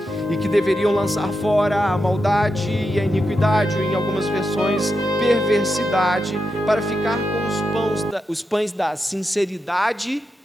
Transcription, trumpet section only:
0.06 2.51 C5 medium
3.38 4.13 C5 loud
4.17 4.54 G#4 medium
4.56 4.75 D#5 medium
4.76 4.94 C5 medium
4.96 5.70 C5 loud
5.75 6.11 C5 medium
6.15 6.23 C5 medium
6.34 6.51 G#4 medium
6.53 8.11 G#4 loud

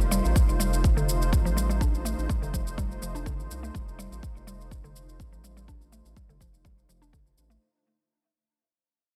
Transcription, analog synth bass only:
0.00 0.21 F1 loud
0.25 0.34 A1 medium
0.49 1.34 F1 medium
1.33 2.14 A1 loud
2.18 2.27 A1 medium
2.42 2.99 F1 medium
3.02 3.38 F1 medium
3.39 3.48 A1 medium
3.50 3.70 C2 medium
3.75 4.08 F1 loud
4.11 4.21 A1 medium
4.36 5.21 F1 medium
5.20 6.01 A1 loud
6.05 6.14 A1 medium
6.29 6.86 F1 medium
6.89 7.34 F1 medium
7.37 7.57 A1 medium

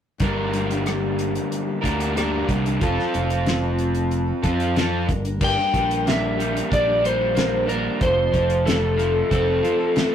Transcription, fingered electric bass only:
0.20 1.37 G1 medium
1.83 2.42 D2 medium
2.49 2.78 C2 medium
2.81 2.96 F1 medium
3.15 4.31 F1 medium
4.43 5.10 F2 medium
5.09 5.38 G1 medium
5.41 5.56 G1 medium
5.74 6.61 A#1 medium
6.71 7.88 A#1 medium
8.01 8.30 F1 medium
8.34 9.21 F1 medium
9.31 9.60 F1 medium

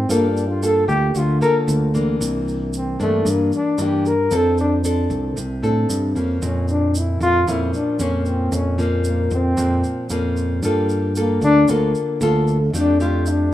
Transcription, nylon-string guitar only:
0.10 1.13 G3 medium
0.10 0.44 A#3 medium
0.10 0.44 F4 medium
0.10 0.44 A4 medium
0.63 1.37 A#3 medium
0.63 1.37 F4 medium
0.63 1.37 A4 medium
1.15 2.18 D3 medium
1.41 1.90 A#3 medium
1.41 1.90 F4 medium
1.41 1.90 A4 medium
1.94 2.95 E3 medium
1.94 2.96 A#3 medium
1.94 2.95 D4 medium
2.20 3.23 C3 medium
3.00 3.74 E3 medium
3.00 3.74 A#3 medium
3.00 3.75 D4 medium
3.26 4.28 G2 medium
3.79 4.12 E3 medium
3.79 4.12 A#3 medium
3.79 4.13 D4 medium
4.31 5.34 F3 medium
4.31 4.80 C4 medium
4.31 4.80 D4 medium
4.31 4.80 A4 medium
4.85 5.37 C4 soft
4.85 5.37 D4 medium
4.85 5.37 A4 medium
5.36 6.39 C3 medium
5.63 6.11 C4 medium
5.63 6.11 D4 medium
5.63 6.11 A4 medium
6.16 7.17 F3 medium
6.16 7.17 A#3 medium
6.16 7.17 C#4 medium
6.42 7.45 A#2 medium
7.47 8.50 A#2 medium
7.47 7.96 F3 medium
7.47 7.96 A#3 medium
7.47 7.96 C#4 medium
8.00 8.74 F3 medium
8.00 8.75 A#3 medium
8.00 8.75 C#4 medium
8.52 9.55 A#2 medium
8.78 9.53 F3 medium
8.78 9.54 A#3 medium
8.78 9.54 C#4 medium
9.57 10.60 A#2 medium
9.57 10.06 F3 medium
9.57 10.06 A#3 medium
10.11 10.59 F3 medium
10.11 10.59 A#3 medium
10.11 10.59 C#4 medium
10.64 11.66 G3 medium
10.64 11.12 A#3 medium
10.64 11.12 F4 medium
10.64 11.12 A4 medium
11.17 11.65 A#3 medium
11.17 11.65 F4 medium
11.17 11.65 A4 medium
11.70 12.72 D3 medium
11.70 12.18 A#3 medium
11.70 12.18 F4 medium
11.70 12.18 A4 medium
12.22 12.57 A#3 medium
12.22 12.57 F4 medium
12.22 12.57 A4 medium
12.74 13.53 F3 medium
12.74 12.96 A3 medium
12.74 12.96 D4 medium
12.74 12.97 G4 medium
13.00 13.53 A3 medium
13.00 13.53 D4 medium
13.00 13.53 G4 medium

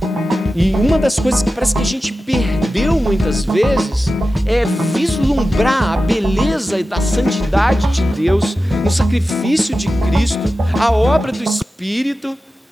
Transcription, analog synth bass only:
0.60 0.73 E1 loud
0.74 0.87 D#1 medium
0.89 1.02 E1 loud
1.32 1.45 G#1 medium
1.47 1.53 F#1 soft
1.62 1.87 F#1 medium
2.33 2.59 G#1 medium
2.77 2.90 E1 medium
2.91 3.04 E1 loud
3.06 3.19 D#1 loud
3.20 3.46 E1 medium
3.63 3.76 F#1 medium
3.93 4.05 B1 medium
4.21 4.34 G#1 medium
4.36 4.62 G#1 loud
5.23 5.36 E1 loud
5.37 5.50 D#1 loud
5.52 5.65 E1 loud
5.95 6.08 G#1 medium
6.09 6.15 F#1 medium
6.24 6.50 F#1 medium
6.96 7.22 G#1 medium
7.40 7.53 E1 medium
7.54 7.67 B1 loud
7.68 7.82 C2 loud
7.84 8.10 C#2 loud
8.28 8.40 E2 medium
8.56 8.69 F#2 medium
8.85 8.98 E2 medium
9.00 9.26 E2 loud
9.88 10.00 B1 loud
10.01 10.14 C2 medium
10.16 10.29 C#2 loud
10.59 10.72 E2 medium
10.74 10.80 C#2 soft
10.88 11.14 C#2 medium

